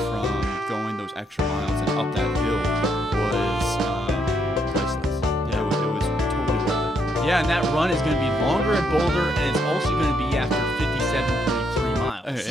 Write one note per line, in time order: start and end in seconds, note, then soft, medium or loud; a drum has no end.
0.00 0.20 A#1 loud
0.00 0.20 A#2 medium
0.00 0.23 F3 medium
0.00 0.23 A#3 medium
0.00 0.11 D4 medium
0.00 0.21 D4 medium
0.00 0.11 F4 medium
0.00 0.26 F4 loud
0.00 0.11 A#4 medium
0.00 0.22 A#4 medium
0.00 0.11 D5 medium
0.22 0.38 C2 medium
0.22 0.42 E3 medium
0.22 0.42 G3 medium
0.22 0.42 C4 medium
0.22 0.39 C4 medium
0.22 0.39 E4 medium
0.22 0.42 F#4 medium
0.22 0.39 G4 medium
0.22 1.20 G4 loud
0.22 0.39 C5 medium
0.22 snare soft
0.22 closed hi-hat medium
0.42 1.16 E4 medium
0.42 kick loud
0.42 crash medium
1.38 1.62 D2 loud
1.38 2.12 D3 medium
1.38 3.09 D3 medium
1.38 3.29 F#3 medium
1.38 3.29 A3 medium
1.38 3.09 A3 medium
1.38 4.05 D4 medium
1.38 1.56 D4 loud
1.38 3.09 F#4 medium
1.38 1.56 F#4 loud
1.38 1.56 A4 loud
1.38 1.56 D5 loud
1.38 kick loud
1.38 crash loud
1.68 1.83 A1 medium
1.68 1.79 D4 medium
1.68 1.79 F#4 medium
1.68 1.79 A4 medium
1.68 1.79 E5 medium
1.68 kick loud
1.68 closed hi-hat medium
1.87 2.10 D3 medium
1.87 2.04 D4 medium
1.87 1.99 F#4 medium
1.87 2.04 F#4 medium
1.87 2.15 A4 medium
1.87 2.00 A4 medium
1.87 2.04 A4 medium
1.87 2.04 D5 medium
1.87 2.00 D5 medium
1.87 snare loud
1.87 closed hi-hat medium
2.16 2.31 A1 medium
2.16 2.38 C4 medium
2.16 2.27 D4 medium
2.16 2.27 F#4 medium
2.16 2.34 F#4 medium
2.16 2.27 A4 medium
2.16 2.27 B4 medium
2.16 kick medium
2.16 snare soft
2.16 closed hi-hat medium
2.35 2.58 B1 medium
2.35 2.52 D4 medium
2.35 3.09 D4 medium
2.35 2.86 D4 medium
2.35 2.52 F#4 medium
2.35 2.52 A4 medium
2.35 2.52 D5 medium
2.35 kick medium
2.35 closed hi-hat medium
2.64 3.02 A1 loud
2.64 2.75 D4 medium
2.64 2.75 F#4 medium
2.64 2.75 A4 medium
2.64 2.75 E5 loud
2.64 kick medium
2.64 closed hi-hat medium
2.74 snare soft
2.82 3.00 D4 loud
2.82 2.95 F#4 medium
2.82 3.00 F#4 medium
2.82 2.96 A4 loud
2.82 3.00 A4 loud
2.82 3.15 A4 loud
2.82 3.00 C5 loud
2.82 2.96 D5 medium
2.82 snare loud
2.82 closed hi-hat medium
3.11 3.27 A1 medium
3.11 3.23 D4 medium
3.11 3.23 F#4 medium
3.11 3.32 G4 loud
3.11 3.23 A4 medium
3.11 3.23 B4 medium
3.11 kick loud
3.11 open hi-hat soft
3.31 4.04 A#1 loud
3.31 4.04 A#2 medium
3.31 4.07 F3 medium
3.31 3.79 F3 medium
3.31 4.07 A#3 medium
3.31 3.48 D4 loud
3.31 3.78 D4 medium
3.31 3.48 F4 medium
3.31 4.05 F4 loud
3.31 3.78 A4 medium
3.31 3.48 A#4 medium
3.31 3.48 D5 loud
3.31 closed hi-hat medium
3.60 3.71 D4 medium
3.60 3.72 F4 medium
3.60 3.72 A#4 medium
3.60 3.72 D5 medium
3.60 kick loud
3.60 closed hi-hat medium
3.78 3.96 D4 medium
3.78 3.91 F4 medium
3.78 3.96 F4 medium
3.78 3.92 A#4 medium
3.78 3.96 A#4 medium
3.78 3.92 D5 medium
3.78 3.96 E5 medium
3.78 snare loud
3.78 closed hi-hat loud
4.07 4.24 C2 loud
4.07 4.71 C3 medium
4.07 5.22 E3 medium
4.07 5.02 E3 medium
4.07 5.22 G3 medium
4.07 4.44 C4 medium
4.07 5.22 C4 medium
4.07 5.03 C4 medium
4.07 4.45 E4 medium
4.07 4.26 E4 medium
4.07 4.72 E4 medium
4.07 5.02 G4 loud
4.07 4.45 G4 medium
4.07 4.45 C5 medium
4.07 kick loud
4.07 closed hi-hat medium
4.27 4.50 G1 medium
4.27 4.55 F#4 medium
4.27 kick medium
4.27 closed hi-hat medium
4.56 4.71 B1 medium
4.56 4.67 C4 medium
4.56 4.67 E4 medium
4.56 4.67 G4 medium
4.56 5.20 G4 medium
4.56 4.67 C5 loud
4.56 closed hi-hat medium
4.66 snare soft
4.74 4.97 C2 medium
4.74 4.92 C4 loud
4.74 4.92 E4 loud
4.74 4.87 G4 medium
4.74 4.92 G4 loud
4.74 4.92 C5 loud
4.74 4.88 C5 loud
4.74 4.88 E5 loud
4.74 snare loud
4.74 closed hi-hat medium
5.03 5.19 C#2 medium
5.03 5.15 C4 medium
5.03 5.15 E4 medium
5.03 5.15 G4 medium
5.03 5.15 D5 medium
5.03 kick loud
5.03 closed hi-hat medium
5.21 5.46 D2 loud
5.21 5.96 D3 medium
5.21 7.13 F#3 medium
5.21 6.92 F#3 medium
5.21 7.12 A3 medium
5.21 7.12 D4 medium
5.21 6.92 D4 medium
5.21 5.39 D4 loud
5.21 5.40 F#4 loud
5.21 6.92 A4 medium
5.21 5.40 A4 loud
5.21 5.40 D5 loud
5.21 kick loud
5.21 closed hi-hat medium
5.52 5.67 A1 medium
5.52 5.63 D4 medium
5.52 5.63 F#4 medium
5.52 5.63 A4 medium
5.52 5.63 C5 medium
5.52 kick loud
5.52 closed hi-hat medium
5.71 5.93 D3 loud
5.71 5.88 D4 medium
5.71 5.83 F#4 medium
5.71 5.88 F#4 medium
5.71 5.84 A4 loud
5.71 5.88 A4 medium
5.71 5.88 B4 loud
5.71 5.84 D5 loud
5.71 snare loud
5.71 closed hi-hat medium
6.00 6.16 A1 medium
6.00 6.23 C4 medium
6.00 6.12 D4 medium
6.00 6.12 F#4 medium
6.00 6.12 A4 medium
6.00 6.12 D5 medium
6.00 kick medium
6.00 snare soft
6.00 closed hi-hat medium
6.19 6.42 B1 medium
6.19 6.36 D4 medium
6.19 6.68 D4 medium
6.19 6.47 E4 medium
6.19 6.36 F#4 medium
6.19 6.36 A4 medium
6.19 6.36 D5 medium
6.19 kick medium
6.19 closed hi-hat medium
6.47 6.86 A1 medium
6.47 6.59 D4 medium
6.47 6.66 F#4 medium
6.47 6.59 F#4 medium
6.47 6.60 A4 medium
6.47 6.60 C5 loud
6.47 kick medium
6.47 closed hi-hat medium
6.58 snare soft
6.67 7.13 D4 medium
6.67 6.84 D4 loud
6.67 6.80 F#4 medium
6.67 6.84 F#4 medium
6.67 6.80 A4 medium
6.67 6.84 A4 medium
6.67 7.00 A4 medium
6.67 6.81 D5 loud
6.67 6.85 E5 loud
6.67 snare loud
6.67 closed hi-hat loud
6.95 7.11 A1 medium
6.95 7.07 D4 medium
6.95 7.07 F#4 medium
6.95 7.19 G4 medium
6.95 7.07 A4 medium
6.95 7.07 D5 medium
6.95 kick loud
6.95 closed hi-hat medium
7.06 snare soft
7.14 7.88 A#1 loud
7.14 7.88 A#2 medium
7.14 7.62 F3 medium
7.14 7.92 F3 medium
7.14 7.92 A#3 medium
7.14 7.31 D4 medium
7.14 7.62 D4 medium
7.14 7.92 D4 medium
7.14 7.32 F4 medium
7.14 7.95 F4 loud
7.14 7.62 A4 medium
7.14 7.32 A#4 medium
7.14 7.32 D5 loud
7.14 closed hi-hat medium
7.43 7.55 D4 medium
7.43 7.55 F4 medium
7.43 7.55 A#4 medium
7.43 7.55 D5 medium
7.43 kick loud
7.43 closed hi-hat medium
7.63 7.80 D4 medium
7.63 7.80 F4 medium
7.63 7.76 F4 medium
7.63 7.80 A#4 medium
7.63 7.76 A#4 medium
7.63 7.80 D5 medium
7.63 7.77 D5 medium
7.63 snare loud
7.63 closed hi-hat medium
7.91 8.07 C2 medium
7.91 8.55 C3 medium
7.91 8.86 E3 medium
7.91 9.06 E3 medium
7.91 9.06 G3 medium
7.91 8.28 C4 medium
7.91 8.86 C4 medium
7.91 9.06 C4 medium
7.91 8.28 E4 medium
7.91 8.63 E4 loud
7.91 8.29 G4 medium
7.91 8.86 G4 medium
7.91 8.10 A4 medium
7.91 8.29 C5 medium
7.91 snare soft
7.91 closed hi-hat medium
8.11 8.34 G1 medium
8.11 8.39 G4 medium
8.11 kick medium
8.40 8.55 B1 medium
8.40 8.51 C4 loud
8.40 9.04 C4 medium
8.40 8.51 E4 medium
8.40 8.51 G4 medium
8.40 8.51 A4 loud
8.59 8.82 C2 medium
8.59 8.76 C4 loud
8.59 8.76 E4 medium
8.59 8.71 G4 medium
8.59 8.76 G4 loud
8.59 9.08 G4 loud
8.59 8.76 C5 loud
8.59 8.72 C5 medium
8.59 8.72 E5 loud
8.74 snare medium
8.88 9.03 C#2 medium
8.88 8.99 C4 medium
8.88 8.99 E4 medium
8.88 8.99 G4 medium
8.88 8.99 B4 medium
8.98 snare medium
9.07 9.30 D2 loud
9.07 9.80 D3 medium
9.07 10.77 D3 medium
9.07 10.97 F#3 medium
9.07 10.97 A3 medium
9.07 10.77 A3 medium
9.07 9.24 D4 medium
9.07 11.74 D4 medium
9.07 9.24 F#4 medium
9.07 10.77 F#4 medium
9.07 9.24 A4 medium
9.07 9.59 B4 loud
9.07 9.24 D5 loud
9.07 kick loud
9.07 splash medium
9.36 9.51 A1 medium
9.36 9.47 D4 medium
9.36 9.47 F#4 medium
9.36 9.47 A4 medium
9.36 9.47 B4 medium
9.36 kick loud
9.36 closed hi-hat medium
9.55 9.78 D3 medium
9.55 9.72 D4 medium
9.55 9.67 F#4 medium
9.55 9.72 F#4 medium
9.55 9.82 A4 medium
9.55 9.72 A4 medium
9.55 9.68 A4 medium
9.55 9.72 C5 medium
9.55 9.87 C5 loud
9.55 9.68 D5 loud
9.55 snare loud
9.55 closed hi-hat loud
9.84 9.99 A1 medium
9.84 9.95 D4 medium
9.84 10.02 F#4 medium
9.84 9.95 F#4 medium
9.84 9.95 A4 medium
9.84 9.95 D5 medium
9.84 10.29 D5 loud
9.84 kick medium
9.84 closed hi-hat medium
10.03 10.26 B1 medium
10.03 10.20 D4 medium
10.03 10.76 D4 medium
10.03 10.20 F#4 medium
10.03 10.20 A4 medium
10.03 10.20 D5 medium
10.03 kick medium
10.03 closed hi-hat medium
10.31 10.70 A1 loud
10.31 10.43 D4 loud
10.31 10.43 F#4 medium
10.31 10.43 A4 medium
10.31 10.43 D5 loud
10.31 kick medium
10.31 closed hi-hat medium
10.42 snare soft
10.51 10.68 D4 loud
10.51 10.68 F#4 medium
10.51 10.64 F#4 medium
10.51 10.68 A4 medium
10.51 10.64 A4 medium
10.51 11.01 B4 loud
10.51 10.68 D5 loud
10.51 10.65 D5 medium
10.51 snare loud
10.51 closed hi-hat medium
10.79 10.95 A1 medium
10.79 10.91 D4 medium
10.79 10.91 F#4 medium
10.79 10.91 A4 medium
10.79 10.91 E5 medium
10.79 kick loud
10.79 closed hi-hat medium
10.99 11.72 A#1 loud
10.99 11.72 A#2 medium
10.99 11.47 D3 medium
10.99 11.76 F3 medium
10.99 11.46 A#3 medium
10.99 11.76 A#3 medium
10.99 11.16 D4 loud
10.99 11.16 F4 medium
10.99 11.47 F4 medium
10.99 11.16 A#4 medium
10.99 11.50 C5 loud
10.99 11.16 D5 loud
10.99 closed hi-hat loud
11.28 11.39 D4 medium
11.28 11.39 F4 medium
11.28 11.39 A#4 medium
11.28 11.39 E5 medium
11.28 kick loud
11.28 closed hi-hat medium
11.47 11.64 D4 medium
11.47 11.60 F4 medium
11.47 11.64 F4 medium
11.47 11.64 A#4 medium
11.47 11.60 A#4 medium
11.47 11.79 A#4 loud
11.47 11.64 D5 medium
11.47 11.60 D5 medium
11.47 snare loud
11.47 closed hi-hat medium
11.75 11.91 C2 loud
11.75 12.10 C3 medium
11.75 12.10 E3 medium
11.75 12.10 G3 medium
11.75 12.10 C4 medium
11.75 12.10 E4 medium
11.75 12.10 G4 medium
11.75 11.94 A4 medium
11.75 11.98 A4 medium
11.75 12.10 C5 medium
11.75 kick medium
11.75 snare soft
11.75 closed hi-hat medium
11.96 12.10 G1 medium
11.96 12.10 G4 medium
11.96 kick medium
11.96 closed hi-hat medium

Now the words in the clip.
from going those extra miles and up that hill was uh, priceless. Yeah, it, it was totally worth it. Yeah, and that run is going to be longer at Boulder, and it's also going to be after 57.3 miles.